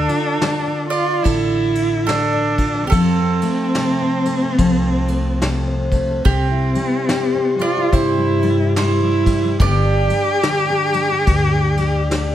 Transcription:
0.00 0.40 D3 medium
0.00 0.88 D4 medium
0.00 0.88 A4 medium
0.00 2.88 A4 medium
0.08 2.57 F4 medium
0.08 ride soft
0.41 1.24 D3 medium
0.41 0.65 D5 medium
0.41 snare loud
0.41 ride medium
0.66 2.08 D5 medium
0.89 1.23 F4 loud
0.89 1.24 D5 medium
0.89 ride soft
1.22 2.92 A1 medium
1.22 2.07 D3 medium
1.22 2.08 E4 loud
1.22 2.05 A4 medium
1.22 kick medium
1.22 ride medium
1.75 ride medium
2.06 2.92 D3 medium
2.06 2.86 D4 medium
2.06 2.85 A4 medium
2.06 2.33 D5 medium
2.06 snare loud
2.06 ride medium
2.34 2.74 D5 medium
2.58 2.87 F4 soft
2.58 kick medium
2.58 ride medium
2.75 2.88 D5 medium
2.85 2.90 B3 medium
2.85 5.91 C4 medium
2.85 2.92 G4 medium
2.90 3.39 F2 medium
2.90 4.57 F3 medium
2.90 5.91 A4 medium
2.90 kick medium
2.90 ride medium
3.19 4.83 C4 medium
3.41 4.24 A3 medium
3.41 ride medium
3.75 4.59 C3 medium
3.75 4.41 A4 medium
3.75 snare medium
3.75 ride medium
4.01 5.66 C5 medium
4.25 5.08 A3 medium
4.25 ride soft
4.43 5.42 A4 medium
4.58 6.22 C2 medium
4.58 6.21 F3 medium
4.58 kick medium
4.58 ride medium
4.84 6.50 C4 medium
5.08 5.91 A3 medium
5.08 ride medium
5.42 6.21 C3 medium
5.42 6.09 A4 medium
5.42 snare medium
5.42 ride medium
5.68 6.22 C5 medium
5.92 6.22 A3 medium
5.92 kick medium
5.92 ride soft
6.10 6.22 A4 medium
6.24 6.73 C2 loud
6.24 7.91 C3 medium
6.24 7.54 C4 medium
6.24 7.55 G4 medium
6.24 kick medium
6.24 ride medium
6.51 7.76 E4 medium
6.75 7.09 G3 medium
6.75 ride soft
7.09 7.57 G3 medium
7.09 9.56 G4 medium
7.09 snare medium
7.09 ride medium
7.34 9.56 C5 medium
7.59 8.17 G3 medium
7.59 7.94 F4 loud
7.59 7.93 D5 medium
7.59 ride soft
7.77 9.56 E4 medium
7.92 9.61 G2 loud
7.92 9.56 C3 medium
7.92 8.76 E4 medium
7.92 8.77 C5 medium
7.92 kick medium
7.92 ride medium
8.18 8.42 G3 medium
8.42 8.76 G3 medium
8.42 ride medium
8.76 9.02 G3 medium
8.76 9.58 E4 medium
8.76 9.57 C5 medium
8.76 snare loud
8.76 ride medium
9.03 9.26 G3 medium
9.26 9.43 G3 medium
9.26 kick medium
9.26 ride medium
9.45 9.60 G3 medium
9.60 10.07 G1 medium
9.60 11.27 G2 medium
9.60 10.09 G3 medium
9.60 9.84 D4 medium
9.60 12.35 G4 loud
9.60 12.35 D5 medium
9.60 kick medium
9.60 ride medium
9.85 10.43 D4 medium
10.10 10.93 G3 medium
10.10 ride medium
10.43 12.11 D3 medium
10.43 10.68 D4 medium
10.43 snare medium
10.43 ride medium
10.70 11.10 D4 medium
10.93 11.77 G3 medium
10.93 ride medium
11.27 12.35 D2 medium
11.27 12.35 G2 medium
11.27 kick medium
11.27 ride medium
11.54 12.11 D4 medium
11.77 12.35 G3 medium
11.77 ride medium
12.11 12.35 D3 medium
12.11 12.35 D4 medium
12.11 snare medium
12.11 ride medium

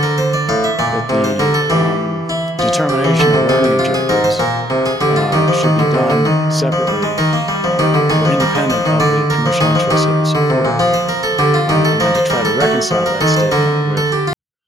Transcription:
0.00 0.47 D3 medium
0.00 0.18 A#4 medium
0.18 0.33 C5 medium
0.34 0.49 D5 medium
0.49 0.68 A2 medium
0.49 0.64 F5 medium
0.64 0.79 E5 medium
0.79 0.98 A#2 medium
0.79 1.23 D5 medium
1.09 1.28 C3 medium
1.24 1.39 C5 medium
1.39 1.58 D3 medium
1.39 1.54 A#4 medium
1.54 1.69 A4 medium
1.70 2.57 E3 medium
1.70 2.28 G4 medium
2.29 2.48 E4 medium
2.59 3.03 F3 medium
2.59 2.78 F4 medium
2.89 3.08 G4 medium
3.04 3.19 E3 medium
3.19 3.34 D3 medium
3.19 3.38 A4 medium
3.34 3.48 C3 medium
3.49 4.08 C3 medium
3.49 3.64 G#4 medium
3.64 3.79 G4 medium
3.79 3.94 F4 medium
3.94 4.09 G#4 medium
4.09 4.28 G#2 medium
4.09 4.24 A#4 medium
4.24 4.39 C5 medium
4.39 4.58 A#2 medium
4.39 4.84 A#4 medium
4.70 4.89 C3 medium
4.86 5.01 G#4 medium
5.01 5.20 D3 medium
5.01 5.16 G4 medium
5.16 5.31 F4 medium
5.32 5.47 D#3 medium
5.32 6.83 G4 medium
5.48 5.63 F3 medium
5.63 5.78 D#3 medium
5.79 5.94 D3 medium
5.94 6.09 C3 medium
6.10 6.25 D3 medium
6.25 6.70 D#3 medium
6.72 6.87 F3 medium
6.87 7.02 G3 medium
7.03 7.18 G#3 medium
7.18 7.33 D#3 medium
7.18 7.77 A#4 medium
7.33 7.48 A#3 medium
7.48 7.63 G3 medium
7.64 7.79 F3 medium
7.79 7.94 D#3 medium
7.79 7.98 G4 medium
7.94 8.09 D3 medium
8.10 8.25 D#3 medium
8.10 8.29 G#4 medium
8.25 8.40 F3 medium
8.40 8.55 G3 medium
8.40 8.59 A#4 medium
8.55 8.70 G#3 medium
8.70 8.85 F3 medium
8.70 8.89 C5 medium
8.86 9.00 D#3 medium
9.00 9.44 D3 medium
9.00 9.19 D5 medium
9.30 9.49 A#4 medium
9.46 9.60 F3 medium
9.61 9.75 D#3 medium
9.61 9.79 G#4 medium
9.75 9.90 F3 medium
9.90 10.34 D#3 medium
9.90 10.77 G4 medium
10.35 10.49 D3 medium
10.50 10.64 C3 medium
10.65 10.79 A#2 medium
10.79 11.37 F3 loud
10.79 10.94 F4 medium
10.94 11.09 C5 medium
11.09 11.24 A#4 medium
11.23 11.38 A4 medium
11.39 11.58 D3 loud
11.39 11.54 G4 medium
11.54 11.69 F4 medium
11.69 11.88 D#3 medium
11.69 11.84 G4 medium
11.85 12.00 A4 medium
12.00 12.19 F3 loud
12.00 12.15 A#4 medium
12.15 12.30 C5 medium
12.30 12.49 G3 medium
12.30 12.45 A#4 medium
12.45 12.60 A4 medium
12.61 12.79 A3 medium
12.61 13.05 F#4 medium
12.91 13.10 F3 medium
13.06 13.21 A#4 medium
13.21 13.40 D#3 medium
13.21 13.36 A4 medium
13.37 13.51 C5 medium
13.52 14.33 D3 medium
13.52 13.96 A#4 medium
13.97 14.12 A4 medium
14.12 14.27 G4 medium
14.28 14.33 F4 medium

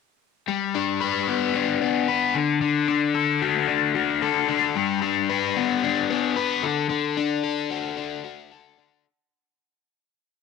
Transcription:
0.48 1.81 G3 medium
0.75 1.55 D4 medium
1.02 2.07 B4 medium
1.29 1.81 B3 medium
1.55 2.88 D4 medium
1.82 2.35 B3 medium
2.08 2.35 B4 medium
2.34 2.60 D3 medium
2.61 3.95 D3 medium
2.88 3.67 D4 medium
3.15 4.21 A4 medium
3.42 3.93 F#4 medium
3.68 4.48 D4 medium
3.95 4.75 F#4 medium
4.22 4.76 A4 medium
4.49 5.02 D4 medium
4.76 6.10 G3 medium
5.02 5.83 D4 medium
5.30 6.35 B4 medium
5.56 6.09 B3 medium
5.83 7.17 D4 medium
6.10 6.63 B3 medium
6.36 6.63 B4 medium
6.63 6.88 D3 medium
6.90 8.24 D3 medium
7.17 7.96 D4 medium
7.43 8.50 A4 medium
7.70 8.22 F#4 medium
7.97 8.77 D4 medium
8.24 9.04 F#4 medium
8.51 9.05 A4 medium
8.78 9.05 D4 medium

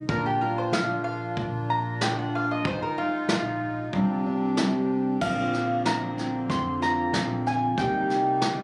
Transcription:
0.08 0.70 A#1 medium
0.08 2.65 A#2 medium
0.08 2.62 A#3 medium
0.08 2.62 D4 medium
0.08 3.89 F4 medium
0.08 0.24 A#4 medium
0.08 kick medium
0.26 0.40 G4 medium
0.41 5.22 F4 medium
0.41 0.56 A#4 medium
0.58 0.72 C5 medium
0.72 1.33 A#1 medium
0.72 2.62 F3 medium
0.72 1.03 F5 medium
0.72 snare medium
1.04 1.36 F5 loud
1.37 2.65 A#1 medium
1.37 kick medium
1.70 2.01 A#5 medium
2.01 2.61 D4 medium
2.01 2.17 G5 medium
2.01 snare medium
2.19 2.33 F#5 medium
2.35 2.49 F5 medium
2.51 2.65 D#5 medium
2.64 3.26 G#1 medium
2.64 3.89 G#2 medium
2.64 3.91 G#3 medium
2.64 3.91 D#4 medium
2.64 2.81 C5 medium
2.64 kick medium
2.82 2.97 A#4 medium
2.97 3.89 D#4 medium
2.97 3.29 F4 medium
3.28 3.90 A#1 medium
3.28 3.89 F3 medium
3.28 4.54 F4 medium
3.28 snare medium
3.93 5.17 C2 medium
3.93 5.17 C3 medium
3.93 5.21 C3 medium
3.93 4.56 G3 medium
3.93 5.20 C4 medium
3.93 5.18 C4 medium
3.93 5.20 D4 medium
3.93 4.25 D4 medium
3.93 5.20 G4 medium
3.93 kick medium
4.26 5.18 D4 medium
4.57 5.17 G3 medium
4.57 snare loud
5.21 6.45 A#1 medium
5.21 6.49 A#2 medium
5.21 7.75 D3 medium
5.21 8.63 A#3 medium
5.21 7.75 C4 medium
5.21 6.17 C4 medium
5.21 5.84 D4 medium
5.21 6.81 F4 medium
5.21 5.81 F5 medium
5.21 kick medium
5.21 snare soft
5.21 crash medium
5.53 snare soft
5.84 7.13 F3 medium
5.84 7.73 D4 medium
5.84 6.50 A#5 medium
5.84 snare medium
6.17 7.74 C4 medium
6.17 snare soft
6.49 7.10 F2 medium
6.49 7.78 F2 medium
6.49 6.82 C6 medium
6.49 kick medium
6.49 snare soft
6.82 7.78 F4 medium
6.82 7.47 A#5 medium
6.82 snare soft
7.13 7.74 A#1 medium
7.13 7.74 F3 medium
7.13 snare medium
7.46 7.78 G#5 medium
7.46 snare soft
7.77 8.63 C2 medium
7.77 8.41 C3 medium
7.77 8.63 C3 medium
7.77 8.63 G3 medium
7.77 8.63 A#3 medium
7.77 8.63 D#4 medium
7.77 8.42 D#4 medium
7.77 8.63 G4 medium
7.77 8.63 G5 loud
7.77 kick medium
7.77 snare soft
8.10 snare soft
8.42 8.63 D#3 medium
8.42 8.63 D#4 medium
8.42 snare loud

